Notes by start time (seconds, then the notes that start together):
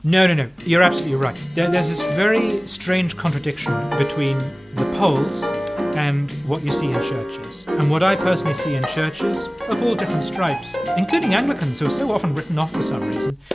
0.58 A#1, ride
0.83 F3 G#3 C4 D4
0.96 C2, hi-hat pedal, ride
1.09 A#1
1.22 G#1, ride
1.35 D2, ride
1.62 F4
1.72 D#2 G#4, hi-hat pedal, ride
1.98 D5, snare, ride
2.10 F2, ride
2.35 F3 G#3 C4 D4
2.47 G2, hi-hat pedal, ride
2.74 ride
2.85 G#2, ride
3.24 D#2, hi-hat pedal, ride
3.51 ride
3.62 D2, ride
3.66 A#3 D4 F4 A#4
3.91 D4 G#4 A#4 D5
4.00 A#1, hi-hat pedal, ride
4.27 ride
4.38 G#1, ride
4.76 C2 F3 G#3 C4 D4, hi-hat pedal, ride
5.02 snare, ride
5.13 A#1 F3 G#3 C4 D4, ride
5.18 A#3 F4 A#4
5.42 D4 G#4 A#4 D5
5.51 G#1, hi-hat pedal, ride
5.76 F3 G#3 C4 D4, ride
5.91 A#1, ride
6.28 D2, hi-hat pedal, ride
6.55 ride
6.66 D#2 F3 G3 A#3 C#4 G4 A#4, ride
6.70 D#4
6.93 C#4 G4 A#4 C#5, snare, ride
7.04 F2, hi-hat pedal
7.42 G2, ride
7.67 F3 G3 A#3 D#4
7.79 G#2, hi-hat pedal, ride
8.06 C5, ride
8.18 A#2 F3 G3 A#3 C#4 A#4, ride
8.46 C#5
8.56 F2 C5, hi-hat pedal, ride
8.82 D#5, ride
8.94 G2 C#5, ride
9.19 F3 G3 A#3 C4 F4
9.32 D#2, hi-hat pedal, ride
9.36 A#4
9.58 C#5, ride
9.70 A#1 F3 G#3 C4 D4, ride
9.74 D5
9.99 D#5
10.07 C2 F3 G#3 C4 F4, hi-hat pedal, ride
10.11 F5
10.32 G5, muted upright bass stroke
10.45 A#1, ride
10.49 G#5
10.74 C5
10.83 G#1, hi-hat pedal, ride
10.87 F5
11.10 G#5, ride
11.20 F1 G5, ride
11.59 G1, hi-hat pedal, ride
11.85 F3 G#3 C4 D4, ride
11.97 G#1, ride
12.35 A#1, hi-hat pedal, ride
12.61 ride
12.72 C2 G3 A3 C4 D#4, ride
13.02 D#4
13.11 F2, hi-hat pedal, ride
13.16 G4